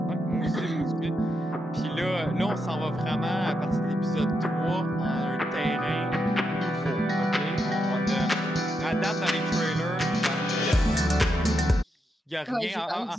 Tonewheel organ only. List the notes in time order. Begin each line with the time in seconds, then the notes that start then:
Already playing: C4 E4 F#4 A4 D5
2.98 B3 E4 F#4 G4 D5
6.86 B3 E4 F#4 G4 D5
10.73 C4 E4 F#4 A4 D5
11.10 C4 E4 F#4 A4 D5
11.45 C4 E4 F#4 A4 D5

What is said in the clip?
Ouais, moi aussi, moi aussi. Puis là, là, on s'en va vraiment à partir de l'épisode 3 en un terrain Ouais. nouveau. OK? On a. À date, dans les trailers, il y, en, il y a, il y a rien.